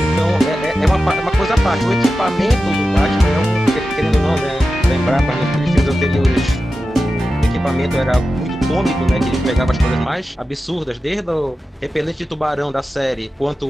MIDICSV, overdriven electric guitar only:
0, 0, Header, 1, 3, 480
1, 0, Start_track
1, 0, Tempo, 467290
1, 1616, Time_signature, 7, 3, 24, 8
1, 5701, Tempo, 473560
1, 12470, End_track
2, 0, Start_track
2, 0, Title_t, "Overdriven electric guitar"
2, 0, Program_c, 0, 29
2, 0, Note_on_c, 0, 51, 77
2, 0, Note_on_c, 0, 55, 91
2, 0, Note_on_c, 0, 58, 81
2, 0, Note_on_c, 0, 63, 97
2, 168, Note_off_c, 0, 63, 0
2, 175, Note_off_c, 0, 55, 0
2, 176, Note_off_c, 0, 58, 0
2, 178, Note_off_c, 0, 51, 0
2, 418, Note_on_c, 0, 51, 89
2, 426, Note_on_c, 0, 55, 93
2, 426, Note_on_c, 0, 58, 91
2, 430, Note_on_c, 0, 63, 89
2, 651, Note_off_c, 0, 63, 0
2, 655, Note_off_c, 0, 55, 0
2, 655, Note_off_c, 0, 58, 0
2, 658, Note_off_c, 0, 51, 0
2, 1366, Note_on_c, 0, 51, 90
2, 1373, Note_on_c, 0, 55, 88
2, 1377, Note_on_c, 0, 58, 96
2, 1381, Note_on_c, 0, 63, 102
2, 1599, Note_off_c, 0, 55, 0
2, 1604, Note_off_c, 0, 58, 0
2, 1608, Note_off_c, 0, 51, 0
2, 1612, Note_on_c, 0, 55, 95
2, 1617, Note_on_c, 0, 58, 77
2, 1618, Note_off_c, 0, 63, 0
2, 1623, Note_on_c, 0, 62, 84
2, 1627, Note_on_c, 0, 67, 108
2, 1834, Note_off_c, 0, 67, 0
2, 1837, Note_off_c, 0, 62, 0
2, 1840, Note_off_c, 0, 55, 0
2, 1843, Note_off_c, 0, 58, 0
2, 2091, Note_on_c, 0, 55, 92
2, 2097, Note_on_c, 0, 58, 80
2, 2099, Note_on_c, 0, 62, 89
2, 2100, Note_on_c, 0, 67, 104
2, 2327, Note_off_c, 0, 67, 0
2, 2331, Note_off_c, 0, 62, 0
2, 2332, Note_off_c, 0, 55, 0
2, 2332, Note_off_c, 0, 58, 0
2, 3043, Note_on_c, 0, 55, 91
2, 3045, Note_on_c, 0, 58, 101
2, 3049, Note_on_c, 0, 62, 94
2, 3055, Note_on_c, 0, 67, 112
2, 3274, Note_off_c, 0, 58, 0
2, 3278, Note_off_c, 0, 55, 0
2, 3283, Note_on_c, 0, 53, 89
2, 3286, Note_off_c, 0, 62, 0
2, 3287, Note_on_c, 0, 58, 96
2, 3289, Note_off_c, 0, 67, 0
2, 3290, Note_on_c, 0, 60, 96
2, 3293, Note_on_c, 0, 63, 103
2, 3514, Note_off_c, 0, 63, 0
2, 3515, Note_off_c, 0, 60, 0
2, 3521, Note_off_c, 0, 58, 0
2, 3523, Note_off_c, 0, 53, 0
2, 3767, Note_on_c, 0, 53, 92
2, 3771, Note_on_c, 0, 58, 100
2, 3777, Note_on_c, 0, 60, 92
2, 3781, Note_on_c, 0, 63, 113
2, 3998, Note_off_c, 0, 63, 0
2, 4002, Note_off_c, 0, 58, 0
2, 4004, Note_off_c, 0, 60, 0
2, 4006, Note_off_c, 0, 53, 0
2, 4738, Note_on_c, 0, 53, 93
2, 4744, Note_on_c, 0, 58, 94
2, 4746, Note_on_c, 0, 60, 101
2, 4753, Note_on_c, 0, 63, 97
2, 4963, Note_off_c, 0, 53, 0
2, 4971, Note_off_c, 0, 60, 0
2, 4972, Note_off_c, 0, 58, 0
2, 4975, Note_on_c, 0, 53, 88
2, 4983, Note_off_c, 0, 63, 0
2, 4983, Note_on_c, 0, 60, 97
2, 4984, Note_on_c, 0, 58, 89
2, 4987, Note_on_c, 0, 65, 97
2, 5206, Note_off_c, 0, 60, 0
2, 5206, Note_off_c, 0, 65, 0
2, 5210, Note_off_c, 0, 58, 0
2, 5211, Note_off_c, 0, 53, 0
2, 5456, Note_on_c, 0, 53, 96
2, 5461, Note_on_c, 0, 60, 93
2, 5462, Note_on_c, 0, 58, 99
2, 5467, Note_on_c, 0, 65, 107
2, 5685, Note_off_c, 0, 65, 0
2, 5691, Note_off_c, 0, 60, 0
2, 5694, Note_off_c, 0, 53, 0
2, 5694, Note_off_c, 0, 58, 0
2, 6420, Note_on_c, 0, 53, 87
2, 6425, Note_on_c, 0, 58, 94
2, 6430, Note_on_c, 0, 60, 92
2, 6432, Note_on_c, 0, 65, 96
2, 6657, Note_off_c, 0, 53, 0
2, 6659, Note_off_c, 0, 58, 0
2, 6661, Note_off_c, 0, 60, 0
2, 6663, Note_off_c, 0, 65, 0
2, 12470, End_track
3, 0, Start_track
3, 0, Title_t, "Muted overdriven electric guitar strokes"
3, 180, Note_on_c, 9, 29, 52
3, 283, Note_off_c, 9, 29, 0
3, 663, Note_on_c, 9, 29, 51
3, 766, Note_off_c, 9, 29, 0
3, 898, Note_on_c, 9, 29, 53
3, 1001, Note_off_c, 9, 29, 0
3, 1135, Note_on_c, 9, 29, 57
3, 1237, Note_off_c, 9, 29, 0
3, 1847, Note_on_c, 9, 29, 49
3, 1950, Note_off_c, 9, 29, 0
3, 2339, Note_on_c, 9, 29, 54
3, 2442, Note_off_c, 9, 29, 0
3, 2570, Note_on_c, 9, 29, 50
3, 2673, Note_off_c, 9, 29, 0
3, 2805, Note_on_c, 9, 29, 51
3, 2908, Note_off_c, 9, 29, 0
3, 3526, Note_on_c, 9, 29, 55
3, 3629, Note_off_c, 9, 29, 0
3, 4010, Note_on_c, 9, 29, 53
3, 4113, Note_off_c, 9, 29, 0
3, 4258, Note_on_c, 9, 29, 53
3, 4361, Note_off_c, 9, 29, 0
3, 4492, Note_on_c, 9, 29, 54
3, 4595, Note_off_c, 9, 29, 0
3, 5218, Note_on_c, 9, 29, 53
3, 5321, Note_off_c, 9, 29, 0
3, 5698, Note_on_c, 9, 29, 51
3, 5799, Note_off_c, 9, 29, 0
3, 5940, Note_on_c, 9, 29, 52
3, 6042, Note_off_c, 9, 29, 0
3, 6185, Note_on_c, 9, 29, 55
3, 6287, Note_off_c, 9, 29, 0
3, 12470, End_track
0, 0, End_of_file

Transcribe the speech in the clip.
Então é, é, é uma, é uma coisa à parte. O equipamento do Batman é um, querendo ou não, né, lembrar, mas nos filmes anteriores o equipamento era muito cômico, né, que ele pegava as coisas mais absurdas, desde o repelente de tubarão da série, quanto